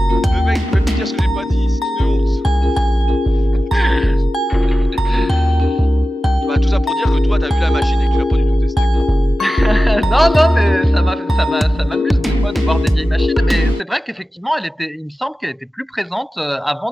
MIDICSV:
0, 0, Header, 1, 5, 480
1, 0, Start_track
1, 0, Key_signature, -5, "minor"
1, 0, Tempo, 631579
1, 1143, Time_signature, 4, 2, 24, 8
1, 10489, End_track
2, 0, Start_track
2, 0, Title_t, "Synth bell"
2, 0, Program_c, 0, 98
2, 0, Note_on_c, 0, 82, 82
2, 113, Note_off_c, 0, 82, 0
2, 181, Note_on_c, 0, 79, 88
2, 534, Note_off_c, 0, 79, 0
2, 902, Note_on_c, 0, 82, 76
2, 997, Note_off_c, 0, 82, 0
2, 1380, Note_on_c, 0, 82, 76
2, 1477, Note_off_c, 0, 82, 0
2, 1860, Note_on_c, 0, 80, 79
2, 2031, Note_off_c, 0, 80, 0
2, 2101, Note_on_c, 0, 80, 89
2, 2454, Note_off_c, 0, 80, 0
2, 2820, Note_on_c, 0, 82, 75
2, 2916, Note_off_c, 0, 82, 0
2, 3302, Note_on_c, 0, 80, 68
2, 3398, Note_off_c, 0, 80, 0
2, 3782, Note_on_c, 0, 82, 76
2, 3953, Note_off_c, 0, 82, 0
2, 4024, Note_on_c, 0, 79, 90
2, 4375, Note_off_c, 0, 79, 0
2, 4743, Note_on_c, 0, 79, 75
2, 4838, Note_off_c, 0, 79, 0
2, 5223, Note_on_c, 0, 82, 78
2, 5318, Note_off_c, 0, 82, 0
2, 5705, Note_on_c, 0, 80, 78
2, 5874, Note_off_c, 0, 80, 0
2, 5942, Note_on_c, 0, 80, 102
2, 6295, Note_off_c, 0, 80, 0
2, 6663, Note_on_c, 0, 80, 78
2, 6758, Note_off_c, 0, 80, 0
2, 7145, Note_on_c, 0, 85, 72
2, 7239, Note_off_c, 0, 85, 0
2, 7623, Note_on_c, 0, 82, 79
2, 7793, Note_off_c, 0, 82, 0
2, 7863, Note_on_c, 0, 82, 82
2, 8215, Note_off_c, 0, 82, 0
2, 8586, Note_on_c, 0, 82, 75
2, 8680, Note_off_c, 0, 82, 0
2, 10489, End_track
3, 0, Start_track
3, 0, Title_t, "Marimba"
3, 0, Program_c, 1, 12
3, 71, Note_on_c, 1, 58, 72
3, 73, Note_on_c, 1, 61, 65
3, 75, Note_on_c, 1, 65, 69
3, 78, Note_on_c, 1, 66, 64
3, 81, Note_on_c, 1, 70, 79
3, 159, Note_off_c, 1, 58, 0
3, 160, Note_off_c, 1, 61, 0
3, 161, Note_off_c, 1, 65, 0
3, 162, Note_off_c, 1, 66, 0
3, 164, Note_off_c, 1, 70, 0
3, 426, Note_on_c, 1, 70, 88
3, 478, Note_off_c, 1, 70, 0
3, 549, Note_on_c, 1, 58, 72
3, 552, Note_on_c, 1, 61, 67
3, 554, Note_on_c, 1, 63, 69
3, 557, Note_on_c, 1, 67, 65
3, 559, Note_on_c, 1, 70, 79
3, 638, Note_off_c, 1, 58, 0
3, 639, Note_off_c, 1, 61, 0
3, 640, Note_off_c, 1, 63, 0
3, 642, Note_off_c, 1, 67, 0
3, 643, Note_off_c, 1, 70, 0
3, 895, Note_on_c, 1, 58, 74
3, 897, Note_on_c, 1, 61, 68
3, 900, Note_on_c, 1, 63, 70
3, 903, Note_on_c, 1, 67, 70
3, 905, Note_on_c, 1, 70, 82
3, 1006, Note_off_c, 1, 58, 0
3, 1007, Note_off_c, 1, 61, 0
3, 1009, Note_off_c, 1, 63, 0
3, 1010, Note_off_c, 1, 67, 0
3, 1012, Note_off_c, 1, 70, 0
3, 1374, Note_on_c, 1, 68, 69
3, 1385, Note_on_c, 1, 70, 73
3, 1432, Note_off_c, 1, 68, 0
3, 1438, Note_off_c, 1, 70, 0
3, 1511, Note_on_c, 1, 61, 66
3, 1513, Note_on_c, 1, 65, 60
3, 1517, Note_on_c, 1, 68, 61
3, 1522, Note_on_c, 1, 70, 71
3, 1599, Note_off_c, 1, 61, 0
3, 1600, Note_off_c, 1, 65, 0
3, 1602, Note_off_c, 1, 68, 0
3, 1604, Note_off_c, 1, 70, 0
3, 1857, Note_on_c, 1, 68, 73
3, 1867, Note_on_c, 1, 70, 75
3, 1914, Note_off_c, 1, 68, 0
3, 1919, Note_off_c, 1, 70, 0
3, 1990, Note_on_c, 1, 61, 66
3, 1994, Note_on_c, 1, 65, 61
3, 1997, Note_on_c, 1, 68, 63
3, 2001, Note_on_c, 1, 70, 72
3, 2078, Note_off_c, 1, 61, 0
3, 2080, Note_off_c, 1, 65, 0
3, 2082, Note_off_c, 1, 68, 0
3, 2083, Note_off_c, 1, 70, 0
3, 2339, Note_on_c, 1, 61, 73
3, 2343, Note_on_c, 1, 65, 64
3, 2345, Note_on_c, 1, 68, 69
3, 2349, Note_on_c, 1, 70, 80
3, 2448, Note_off_c, 1, 61, 0
3, 2450, Note_off_c, 1, 65, 0
3, 2452, Note_off_c, 1, 68, 0
3, 2453, Note_off_c, 1, 70, 0
3, 2819, Note_on_c, 1, 68, 66
3, 2829, Note_on_c, 1, 70, 76
3, 2875, Note_off_c, 1, 68, 0
3, 2880, Note_off_c, 1, 70, 0
3, 2952, Note_on_c, 1, 61, 60
3, 2957, Note_on_c, 1, 65, 55
3, 2960, Note_on_c, 1, 68, 57
3, 2963, Note_on_c, 1, 70, 71
3, 3039, Note_off_c, 1, 61, 0
3, 3042, Note_off_c, 1, 65, 0
3, 3043, Note_off_c, 1, 68, 0
3, 3045, Note_off_c, 1, 70, 0
3, 3299, Note_on_c, 1, 66, 69
3, 3309, Note_on_c, 1, 70, 80
3, 3355, Note_off_c, 1, 66, 0
3, 3360, Note_off_c, 1, 70, 0
3, 3434, Note_on_c, 1, 61, 62
3, 3438, Note_on_c, 1, 65, 61
3, 3441, Note_on_c, 1, 66, 58
3, 3445, Note_on_c, 1, 70, 70
3, 3520, Note_off_c, 1, 61, 0
3, 3522, Note_off_c, 1, 65, 0
3, 3523, Note_off_c, 1, 66, 0
3, 3526, Note_off_c, 1, 70, 0
3, 3778, Note_on_c, 1, 66, 75
3, 3790, Note_on_c, 1, 70, 80
3, 3834, Note_off_c, 1, 66, 0
3, 3840, Note_off_c, 1, 70, 0
3, 3913, Note_on_c, 1, 61, 69
3, 3916, Note_on_c, 1, 65, 63
3, 3920, Note_on_c, 1, 66, 58
3, 3924, Note_on_c, 1, 70, 72
3, 3999, Note_off_c, 1, 61, 0
3, 4001, Note_off_c, 1, 65, 0
3, 4003, Note_off_c, 1, 66, 0
3, 4005, Note_off_c, 1, 70, 0
3, 4258, Note_on_c, 1, 61, 73
3, 4262, Note_on_c, 1, 63, 68
3, 4265, Note_on_c, 1, 67, 66
3, 4268, Note_on_c, 1, 70, 80
3, 4368, Note_off_c, 1, 61, 0
3, 4370, Note_off_c, 1, 63, 0
3, 4371, Note_off_c, 1, 67, 0
3, 4373, Note_off_c, 1, 70, 0
3, 4738, Note_on_c, 1, 67, 67
3, 4750, Note_on_c, 1, 70, 74
3, 4794, Note_off_c, 1, 67, 0
3, 4800, Note_off_c, 1, 70, 0
3, 4873, Note_on_c, 1, 61, 64
3, 4876, Note_on_c, 1, 63, 60
3, 4879, Note_on_c, 1, 67, 57
3, 4884, Note_on_c, 1, 70, 74
3, 4960, Note_off_c, 1, 61, 0
3, 4961, Note_off_c, 1, 63, 0
3, 4963, Note_off_c, 1, 67, 0
3, 4965, Note_off_c, 1, 70, 0
3, 5217, Note_on_c, 1, 68, 70
3, 5228, Note_on_c, 1, 70, 77
3, 5274, Note_off_c, 1, 68, 0
3, 5279, Note_off_c, 1, 70, 0
3, 5352, Note_on_c, 1, 61, 66
3, 5356, Note_on_c, 1, 65, 60
3, 5359, Note_on_c, 1, 68, 61
3, 5362, Note_on_c, 1, 70, 77
3, 5439, Note_off_c, 1, 61, 0
3, 5441, Note_off_c, 1, 65, 0
3, 5443, Note_off_c, 1, 68, 0
3, 5444, Note_off_c, 1, 70, 0
3, 5696, Note_on_c, 1, 68, 73
3, 5706, Note_on_c, 1, 70, 80
3, 5753, Note_off_c, 1, 68, 0
3, 5758, Note_off_c, 1, 70, 0
3, 5830, Note_on_c, 1, 61, 66
3, 5834, Note_on_c, 1, 65, 61
3, 5837, Note_on_c, 1, 68, 62
3, 5840, Note_on_c, 1, 70, 74
3, 5918, Note_off_c, 1, 61, 0
3, 5920, Note_off_c, 1, 65, 0
3, 5922, Note_off_c, 1, 68, 0
3, 5923, Note_off_c, 1, 70, 0
3, 6176, Note_on_c, 1, 61, 72
3, 6180, Note_on_c, 1, 65, 68
3, 6183, Note_on_c, 1, 68, 69
3, 6186, Note_on_c, 1, 70, 81
3, 6287, Note_off_c, 1, 61, 0
3, 6289, Note_off_c, 1, 65, 0
3, 6290, Note_off_c, 1, 68, 0
3, 6292, Note_off_c, 1, 70, 0
3, 6657, Note_on_c, 1, 68, 67
3, 6667, Note_on_c, 1, 70, 78
3, 6713, Note_off_c, 1, 68, 0
3, 6719, Note_off_c, 1, 70, 0
3, 6793, Note_on_c, 1, 61, 61
3, 6796, Note_on_c, 1, 65, 58
3, 6799, Note_on_c, 1, 68, 57
3, 6803, Note_on_c, 1, 70, 69
3, 6879, Note_off_c, 1, 61, 0
3, 6881, Note_off_c, 1, 65, 0
3, 6883, Note_off_c, 1, 68, 0
3, 6885, Note_off_c, 1, 70, 0
3, 7139, Note_on_c, 1, 66, 69
3, 7150, Note_on_c, 1, 70, 75
3, 7195, Note_off_c, 1, 66, 0
3, 7200, Note_off_c, 1, 70, 0
3, 7271, Note_on_c, 1, 61, 68
3, 7275, Note_on_c, 1, 65, 62
3, 7278, Note_on_c, 1, 66, 61
3, 7281, Note_on_c, 1, 70, 75
3, 7359, Note_off_c, 1, 61, 0
3, 7361, Note_off_c, 1, 65, 0
3, 7362, Note_off_c, 1, 66, 0
3, 7364, Note_off_c, 1, 70, 0
3, 7618, Note_on_c, 1, 66, 72
3, 7628, Note_on_c, 1, 70, 81
3, 7674, Note_off_c, 1, 66, 0
3, 7679, Note_off_c, 1, 70, 0
3, 7751, Note_on_c, 1, 61, 65
3, 7755, Note_on_c, 1, 65, 64
3, 7759, Note_on_c, 1, 66, 63
3, 7762, Note_on_c, 1, 70, 73
3, 7839, Note_off_c, 1, 61, 0
3, 7841, Note_off_c, 1, 65, 0
3, 7843, Note_off_c, 1, 66, 0
3, 7844, Note_off_c, 1, 70, 0
3, 8096, Note_on_c, 1, 61, 73
3, 8100, Note_on_c, 1, 63, 68
3, 8102, Note_on_c, 1, 67, 68
3, 8106, Note_on_c, 1, 70, 80
3, 8207, Note_off_c, 1, 61, 0
3, 8209, Note_off_c, 1, 63, 0
3, 8210, Note_off_c, 1, 67, 0
3, 8212, Note_off_c, 1, 70, 0
3, 8577, Note_on_c, 1, 67, 70
3, 8587, Note_on_c, 1, 70, 78
3, 8634, Note_off_c, 1, 67, 0
3, 8639, Note_off_c, 1, 70, 0
3, 8711, Note_on_c, 1, 61, 65
3, 8713, Note_on_c, 1, 63, 59
3, 8717, Note_on_c, 1, 67, 58
3, 8720, Note_on_c, 1, 70, 70
3, 8798, Note_off_c, 1, 61, 0
3, 8800, Note_off_c, 1, 63, 0
3, 8802, Note_off_c, 1, 67, 0
3, 8803, Note_off_c, 1, 70, 0
3, 9058, Note_on_c, 1, 61, 81
3, 9060, Note_on_c, 1, 65, 78
3, 9065, Note_on_c, 1, 68, 78
3, 9068, Note_on_c, 1, 70, 96
3, 9168, Note_off_c, 1, 61, 0
3, 9169, Note_off_c, 1, 65, 0
3, 9171, Note_off_c, 1, 68, 0
3, 9173, Note_off_c, 1, 70, 0
3, 9539, Note_on_c, 1, 61, 89
3, 9542, Note_on_c, 1, 65, 82
3, 9546, Note_on_c, 1, 68, 78
3, 9549, Note_on_c, 1, 70, 97
3, 9649, Note_off_c, 1, 61, 0
3, 9650, Note_off_c, 1, 65, 0
3, 9652, Note_off_c, 1, 68, 0
3, 9654, Note_off_c, 1, 70, 0
3, 10018, Note_on_c, 1, 61, 88
3, 10022, Note_on_c, 1, 65, 85
3, 10026, Note_on_c, 1, 68, 82
3, 10029, Note_on_c, 1, 70, 101
3, 10128, Note_off_c, 1, 61, 0
3, 10130, Note_off_c, 1, 65, 0
3, 10132, Note_off_c, 1, 68, 0
3, 10134, Note_off_c, 1, 70, 0
3, 10489, End_track
4, 0, Start_track
4, 0, Title_t, "808-style bass"
4, 0, Program_c, 2, 38
4, 0, Note_on_c, 2, 30, 96
4, 126, Note_off_c, 2, 30, 0
4, 181, Note_on_c, 2, 39, 117
4, 467, Note_off_c, 2, 39, 0
4, 555, Note_on_c, 2, 37, 91
4, 739, Note_off_c, 2, 37, 0
4, 901, Note_on_c, 2, 36, 104
4, 1004, Note_off_c, 2, 36, 0
4, 1141, Note_on_c, 2, 34, 112
4, 1325, Note_off_c, 2, 34, 0
4, 1517, Note_on_c, 2, 32, 86
4, 1781, Note_off_c, 2, 32, 0
4, 1862, Note_on_c, 2, 36, 99
4, 2046, Note_off_c, 2, 36, 0
4, 2102, Note_on_c, 2, 34, 103
4, 2388, Note_off_c, 2, 34, 0
4, 2477, Note_on_c, 2, 32, 89
4, 2741, Note_off_c, 2, 32, 0
4, 2822, Note_on_c, 2, 34, 90
4, 3005, Note_off_c, 2, 34, 0
4, 3064, Note_on_c, 2, 30, 107
4, 3247, Note_off_c, 2, 30, 0
4, 3438, Note_on_c, 2, 29, 80
4, 3701, Note_off_c, 2, 29, 0
4, 3785, Note_on_c, 2, 30, 93
4, 3967, Note_off_c, 2, 30, 0
4, 4023, Note_on_c, 2, 39, 114
4, 4309, Note_off_c, 2, 39, 0
4, 4397, Note_on_c, 2, 37, 87
4, 4580, Note_off_c, 2, 37, 0
4, 4743, Note_on_c, 2, 36, 92
4, 4845, Note_off_c, 2, 36, 0
4, 4983, Note_on_c, 2, 34, 113
4, 5166, Note_off_c, 2, 34, 0
4, 5358, Note_on_c, 2, 32, 84
4, 5622, Note_off_c, 2, 32, 0
4, 5703, Note_on_c, 2, 36, 93
4, 5886, Note_off_c, 2, 36, 0
4, 5942, Note_on_c, 2, 34, 104
4, 6228, Note_off_c, 2, 34, 0
4, 6316, Note_on_c, 2, 32, 92
4, 6580, Note_off_c, 2, 32, 0
4, 6662, Note_on_c, 2, 34, 91
4, 6845, Note_off_c, 2, 34, 0
4, 6902, Note_on_c, 2, 30, 105
4, 7086, Note_off_c, 2, 30, 0
4, 7277, Note_on_c, 2, 29, 85
4, 7541, Note_off_c, 2, 29, 0
4, 7622, Note_on_c, 2, 30, 93
4, 7806, Note_off_c, 2, 30, 0
4, 7862, Note_on_c, 2, 39, 111
4, 8148, Note_off_c, 2, 39, 0
4, 8235, Note_on_c, 2, 37, 89
4, 8419, Note_off_c, 2, 37, 0
4, 8582, Note_on_c, 2, 36, 98
4, 8685, Note_off_c, 2, 36, 0
4, 8824, Note_on_c, 2, 34, 121
4, 9007, Note_off_c, 2, 34, 0
4, 9198, Note_on_c, 2, 32, 87
4, 9461, Note_off_c, 2, 32, 0
4, 9543, Note_on_c, 2, 36, 99
4, 9726, Note_off_c, 2, 36, 0
4, 9781, Note_on_c, 2, 34, 102
4, 10068, Note_off_c, 2, 34, 0
4, 10158, Note_on_c, 2, 32, 94
4, 10421, Note_off_c, 2, 32, 0
4, 10489, End_track
5, 0, Start_track
5, 0, Title_t, "Drums"
5, 180, Note_on_c, 9, 36, 93
5, 182, Note_on_c, 9, 42, 78
5, 256, Note_off_c, 9, 36, 0
5, 258, Note_off_c, 9, 42, 0
5, 421, Note_on_c, 9, 38, 109
5, 497, Note_off_c, 9, 38, 0
5, 555, Note_on_c, 9, 36, 109
5, 556, Note_on_c, 9, 37, 94
5, 631, Note_off_c, 9, 36, 0
5, 632, Note_off_c, 9, 37, 0
5, 661, Note_on_c, 9, 38, 63
5, 664, Note_on_c, 9, 42, 81
5, 737, Note_off_c, 9, 38, 0
5, 740, Note_off_c, 9, 42, 0
5, 902, Note_on_c, 9, 36, 100
5, 978, Note_off_c, 9, 36, 0
5, 8823, Note_on_c, 9, 36, 108
5, 8824, Note_on_c, 9, 42, 79
5, 8899, Note_off_c, 9, 36, 0
5, 8900, Note_off_c, 9, 42, 0
5, 9198, Note_on_c, 9, 36, 97
5, 9274, Note_off_c, 9, 36, 0
5, 9302, Note_on_c, 9, 42, 61
5, 9305, Note_on_c, 9, 38, 57
5, 9378, Note_off_c, 9, 42, 0
5, 9381, Note_off_c, 9, 38, 0
5, 9543, Note_on_c, 9, 38, 111
5, 9619, Note_off_c, 9, 38, 0
5, 9781, Note_on_c, 9, 36, 91
5, 9782, Note_on_c, 9, 42, 75
5, 9857, Note_off_c, 9, 36, 0
5, 9858, Note_off_c, 9, 42, 0
5, 10157, Note_on_c, 9, 37, 93
5, 10233, Note_off_c, 9, 37, 0
5, 10262, Note_on_c, 9, 38, 104
5, 10265, Note_on_c, 9, 42, 77
5, 10338, Note_off_c, 9, 38, 0
5, 10341, Note_off_c, 9, 42, 0
5, 10489, End_track
0, 0, End_of_file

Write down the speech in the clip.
le mec me fait dire ce que j'ai pas dit, c'est une honte. Une honte. Bah, tout ça pour dire que toi, tu as vu la machine et que tu l'as pas du tout testé, quoi. non, non, mais ça m'amuse des fois de voir des vieilles machines. Mais c'est vrai qu'effectivement, elle était, il me semble qu'elle était plus présente euh, avant